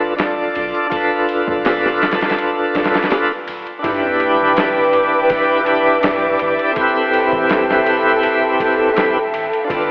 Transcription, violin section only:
3.84 B4 E5 G5 D6
6.75 A4 G5
9.69 B4 F5 G5 D6

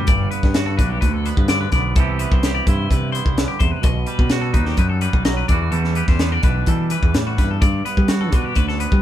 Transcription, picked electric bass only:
0.08 G1
0.44 G2
0.79 B1
1.03 D2
1.37 G2
1.73 B1
1.96 C2
2.32 C2
2.67 G2
2.91 C3
3.26 C2
3.60 E2
3.84 B1
4.19 B2
4.54 D#2
4.78 F#2
5.14 B1
5.50 E2
5.72 E2
6.08 E2
6.43 B1
6.67 E3
7.03 E2
7.15 A2
7.39 G2
7.62 G2
7.98 G3
8.32 B2
8.57 D2
8.92 G3

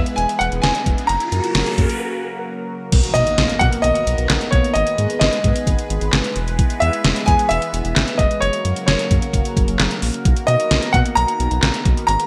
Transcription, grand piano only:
0.16 G#5
0.39 F#5
0.62 G#5
1.07 A#5
3.14 D#5
3.59 F#5
3.82 D#5
4.51 C#5
4.74 D#5
5.20 D#5
6.80 E5
7.26 G#5
7.49 E5
8.18 D#5
8.41 C#5
8.86 C#5
10.47 D#5
10.93 F#5
11.15 A#5
12.07 A#5

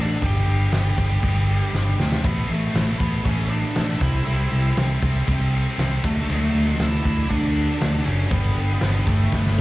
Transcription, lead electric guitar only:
0.01 D4 D5
0.25 G4 G5
2.25 B3 B4
2.49 A3 A4
2.98 B3 B4
3.25 C#4 C#5
3.50 D4 D5
4.00 E4 E5
4.25 E4 E5
6.05 A3 A4
6.20 A3 A4
6.32 A3 A4
6.82 E4 E5
7.29 D4 D5
8.05 C#4 C#5
8.31 B3 B4
9.08 A3 A4

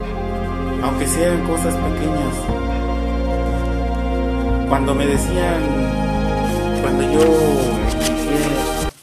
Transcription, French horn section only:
Already playing: G#3
0.49 C4
1.15 C4
1.82 D#4
2.49 C#4
3.83 C4
5.15 C4
6.49 F4
7.83 D#4

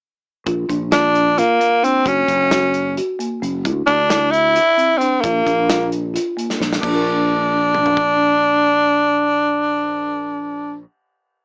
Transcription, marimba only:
0.46 F4
0.69 D4
0.92 F4
1.38 F4
1.60 A#3
1.83 D4
2.06 F#4
2.29 C#4
2.52 F#4
2.98 F#4
3.19 A#3
3.42 C#4
3.65 E4
3.88 D4
4.10 E4
4.55 E4
4.77 C4
5.01 D4
5.23 F4
5.46 D4
5.69 F4
6.14 F4
6.37 A#3
6.60 D4
6.82 A#3 D4
6.90 F4
6.94 A#4

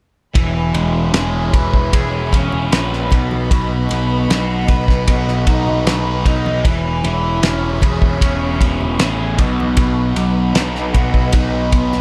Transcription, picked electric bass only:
0.35 E1
0.74 E1
1.13 E1
1.53 E1
1.93 E1
2.72 A#1
3.12 B1
3.50 B1
3.91 B1
4.29 B1
4.68 B1
5.08 B1
5.86 B1
6.26 B1
6.65 E1
7.04 E1
7.42 E1
7.82 E1
8.22 E1
8.99 A1
9.39 B1
9.78 B1
10.15 B1
10.54 B1
10.95 B1
11.33 B1

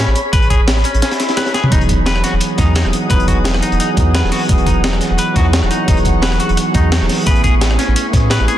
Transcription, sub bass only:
0.08 A1
0.33 A1
0.60 A1
0.94 A1
1.72 E1
1.98 E1
2.33 E1
2.58 E2
2.85 E1
3.10 E1
3.37 E1
3.72 E1
3.97 E2
4.24 E1
4.49 E1
4.76 E1
5.10 E1
5.36 E2
5.62 E1
5.88 E1
6.15 E1
6.49 E1
6.75 E2
7.01 E1
7.27 A1
7.53 A1
7.88 A1
8.13 A2
8.40 A1

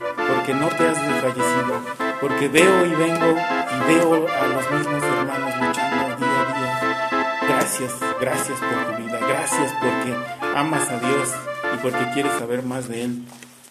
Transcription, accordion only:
0.03 B4 D5
0.19 F5 A5
0.50 E5 G#5
0.94 E5 G#5
1.25 C5 E5
1.40 B4 D5
1.55 B4 D5
1.70 A4 C5
1.85 B4 D5
2.00 C5 E5
2.90 C5 E5
3.06 E5 G#5
3.21 E5 A5
3.35 F5 A5
3.66 D5 F5
3.81 C5 E5
3.97 C5 E5
4.10 A4 D5
4.26 D5 F5
4.56 C5 E5
4.70 A4 D5
4.85 B4 D5
5.00 A4 D5
5.30 B4 E5
5.45 E5 G#5
5.60 E5 A5
5.77 F5 A5
6.07 D5 F5
6.21 B4 E5
6.37 C5 E5
6.53 E5 A5
7.72 C5
7.87 D5
8.01 C5
8.16 D5
8.31 E5
8.46 C5
8.76 D5
8.91 E5
9.06 E5
9.35 G#5
9.51 A5
10.11 D5
10.25 F5
10.40 G#5
10.56 A5
10.71 A5
10.87 F5
11.01 F5
11.16 F5
11.31 E5
11.46 D5
11.77 E5
11.92 F5

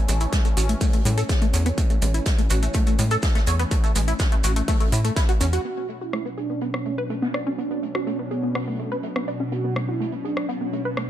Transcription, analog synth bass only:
0.08 A1
0.57 A1
1.05 A2
1.54 E2
2.02 A1
2.50 A1
2.99 A2
3.47 E2
3.96 A1
4.44 A1
4.92 A2
5.41 E2

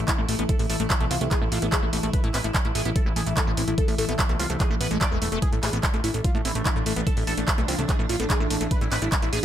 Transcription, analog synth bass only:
0.18 A1
0.29 A1
0.39 A1
0.59 A1
0.70 A1
0.80 A1
1.00 B1
1.11 C2
1.21 C2
1.42 A1
1.52 A1
1.62 A1
1.83 A1
1.93 A1
2.03 A1
2.24 A1
2.34 A1
2.44 A1
2.65 A1
2.75 A1
2.85 A1
3.06 A1
3.16 A1
3.27 A1
3.47 A1
3.57 A1
3.68 A1
3.88 A1
3.98 A1
4.09 A1
4.29 B1
4.40 C2
4.50 C2
4.70 A1
4.81 A1
4.91 A1
5.11 E1
5.22 E1
5.32 E1
5.53 A1
5.63 A1
5.73 A1
5.94 A1
6.04 A1
6.14 A1
6.35 A1
6.45 A1
6.55 A1
6.76 A1
6.86 A1
6.96 A1
7.17 A1
7.27 A1
7.37 A1
7.58 B1
7.68 C2
7.79 C2
7.99 A1
8.09 A1
8.20 A1
8.40 A1
8.51 A1
8.61 A1
8.81 A1
8.92 A1
9.02 A1
9.22 A1
9.33 A1

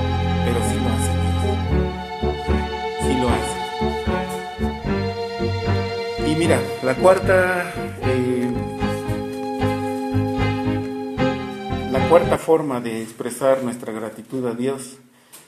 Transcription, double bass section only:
Already playing: F1
1.69 D2
2.23 D2
2.49 D2
3.02 D2
3.28 D2
3.81 D2
4.07 D2
4.60 D2
4.86 G1
5.40 G1
5.66 G1
6.19 G1
6.44 G1
6.97 G1
7.24 G1
7.76 G1
8.03 G#1
8.56 G#1
8.81 G#1
9.08 G#1
9.60 G#1
10.13 G#1
10.39 G#1
10.66 G#1
11.19 F1
11.71 F1
11.98 F1
12.24 F1

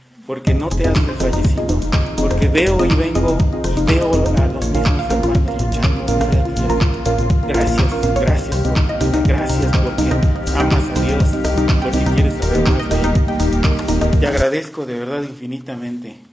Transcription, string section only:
0.47 C3 F3 G#3 D#4
4.37 C#3 A#3 F4
8.28 D#3 G3 C4 G4
12.18 A#3
14.13 C4

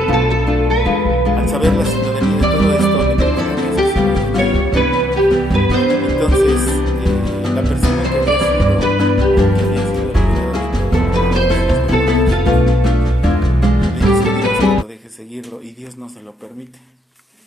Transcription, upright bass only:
0.08 B1
0.86 E2
1.05 B1
1.44 E2
1.63 A1
2.41 E2
2.60 E2
2.99 C2
3.18 D2
3.96 C#2
4.15 G#1
4.54 C#2
4.73 C2
5.50 G2
5.69 G2
6.09 C2
6.28 C2
7.06 G2
7.24 G2
7.64 C2
7.83 C2
8.60 G2
8.79 G2
9.18 C2
9.37 G1
10.15 F#1
10.33 C#2
10.73 F#1
10.92 F1
11.69 C2
11.89 C2
12.27 F1
12.47 B1
13.24 E2
13.42 B1
13.81 E2
14.01 A1
14.78 E2

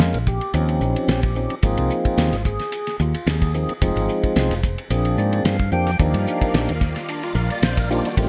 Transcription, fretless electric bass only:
0.00 F2
0.14 A#1
0.54 D#2
0.81 A#1
0.95 muted fretless electric bass stroke
1.08 A#1
1.63 G#1
1.78 C2
2.18 D#2
2.32 G#1
3.00 D#2
3.14 muted fretless electric bass stroke
3.26 D#2
3.68 muted fretless electric bass stroke
3.82 F1
3.96 G#1
4.24 muted fretless electric bass stroke
4.36 C2
4.50 F1
4.90 A#1
5.18 G#2
5.45 G2
5.72 F2
5.99 D#2
6.14 G2
6.41 muted fretless electric bass stroke
6.54 A#1
6.69 D#2
7.35 A#1
7.62 A#1
8.17 A1

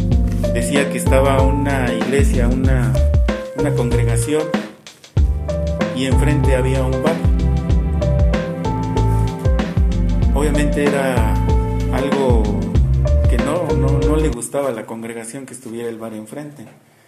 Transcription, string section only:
5.18 G3 C4 E4 G4
9.92 D4 A4
12.77 D#3 A#3 D4 F4

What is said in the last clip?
decía que estaba una iglesia, una, una congregación, y enfrente había un bar. Obviamente era algo que no, no, no le gustaba a la congregación que estuviera el bar enfrente,